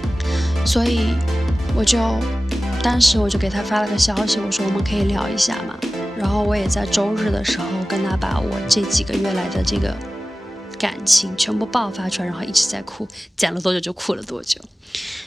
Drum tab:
SD |----o---|----o---|----o---|----o---|
BD |o--o---o|o-----oo|o--o---o|o-----oo|

SD |----o---|----o---|--------|--------|
BD |o--o---o|o--o--oo|--------|--------|